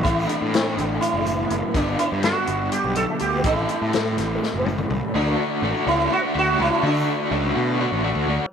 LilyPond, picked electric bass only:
\new Staff \with { instrumentName = "Picked electric bass" } { \clef bass \time 7/8 \key a \dorian \tempo 4 = 124 a,,8 r16 a,8. a,,8 r16 fis,,8. fis,,16 r16 | g,,8 r16 g,8 r16 g,,8 r16 b,,8 r16 d,8 | a,,8 r16 a,8. a,,8 r16 fis,,8. c,16 r16 | \key d \major d,8 r8 a,,16 r16 cis,8 r8 d,8 cis,16 r16 |
d8 r8 cis,8 b,8. a,,8 d,16 d,16 r16 | }